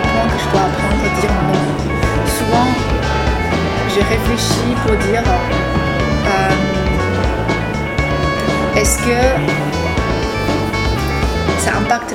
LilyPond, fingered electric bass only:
\new Staff \with { instrumentName = "Fingered electric bass" } { \clef bass \time 4/4 \key d \major \tempo 4 = 121 d,8. d,8. d,16 r16 d,8 r16 d8. cis,8 | a,,8 r16 g,,8. g,,8 cis,8 r16 e,8. a,,16 r16 | a,,8. a,,8. a,,16 r16 a,,8 a,,8 b,,8 cis,8 | d,8 r16 cis,8. cis,8 fis,8 r16 a,,8. d,16 r16 |
d,8. d,8. d,16 r16 d,8 r16 d8. e,8 | a,,8 r16 g,,8. g,,8 cis,8 r16 e,8. a,,16 r16 | }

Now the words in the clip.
points que je dois apprendre, à dire non. Souvent, j'ai réfléchi pour dire euh, est-ce que ça impacte